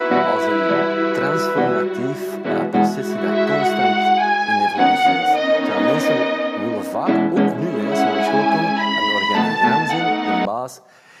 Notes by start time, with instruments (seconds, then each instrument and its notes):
Already playing: violin section E4, bandoneon B4 E5
0.10 nylon-string guitar E2 B2 E3 G3 B3 F#4, string section G3 E4 F#4
0.68 nylon-string guitar E2 B2 E3 G3 B3 F#4, string section G3 E4 F#4
1.56 nylon-string guitar E2 B2 E3 G3 B3 F#4, string section G3 E4 F#4
2.44 nylon-string guitar E2 B2 E3 G#3 B3 F#4, string section G#3 E4 F#4
2.73 nylon-string guitar E2 B2 E3 G#3 B3 F#4, string section G#3 E4 F#4
3.33 violin section E5
3.62 violin section F#5
4.20 violin section G#5
4.77 nylon-string guitar D#3 B3 C#4 F#4, string section D#3 B3 C#4 D#4, violin section F#5
5.05 nylon-string guitar D#3 B3 C#4 F#4, string section D#3 B3 C#4 D#4
5.36 violin section D#5
5.65 violin section D#5
7.06 nylon-string guitar E2 B2 E3 G#3 C#4 E4, string section G#3 C#4 E4
7.35 nylon-string guitar E2 B2 E3 G#3 C#4 E4, string section G#3 C#4 E4
7.92 violin section F#5
8.20 violin section G#5
8.78 violin section B5
9.34 nylon-string guitar B2 D#3 A3 B3 F#4, string section A3 B3 D#4, violin section A5
9.63 nylon-string guitar B2 D#3 A3 B3 F#4, string section A3 B3 D#4
9.92 violin section F#5
10.20 violin section F#5